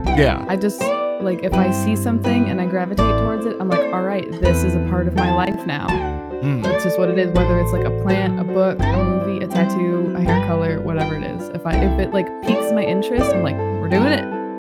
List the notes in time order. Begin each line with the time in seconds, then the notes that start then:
0.04 C2 C4 E4 G4 B4 E5
0.47 C4 E4 B4
0.78 B3 E4 G4 B4 D5
1.20 E4 B4
1.30 A3
1.36 C5
1.51 G2 G3 C4 E4 G4 C5
1.93 C4 E4
2.24 G3 C4 E4 G4 B4
2.65 C4 E4 B4
2.97 A1 A3 C4 E4 A4 C5 D5
3.37 C4 E4 C5
3.70 A3 C4 E4 A4 C5
4.11 C4 E4 C5
4.43 E2 E3 C4 E4 A4 B4
4.84 C4 E4
5.16 C4 E4 A4 C5 A5
5.58 C4 E4 C5
5.88 D2 D4 F#4 A4 C5 F#5
6.31 D4 F#4 C5
6.62 A3 D4 F#4 A4 C5 D5
7.03 D4 F#4 C5
7.13 G3
7.18 C5
7.34 A1 A3 D4 F#4 A4 C5
7.76 D4 F#4 C5
8.07 F#3 D4 F#4 A4 C5
8.48 D4 F#4 C5
8.79 G1 G3 C4 E4 G4 C5 D5
9.20 C4 E4 C5
9.50 C4 E4 G4 C5
9.55 G3 C5
9.92 C4 E4 C5
10.02 F#3
10.06 B4
10.25 G1 G3 D4 F4 G4 B4
10.66 D4 F4 B4
10.97 D4 F4 G4 B4 G5
11.38 D4 F4 B4
11.71 C2 C4 E4 G4 A4 E5
12.12 C4 E4 A4
12.43 C4 E4 G4 A4
12.47 A3 D5
12.86 C4 E4 A4
13.17 G2 A3 C4 E4 G4 A4 C5
13.59 C4 E4 A4
13.90 G3 C4 E4 G4 A4
13.95 B4
14.31 C4 E4 A4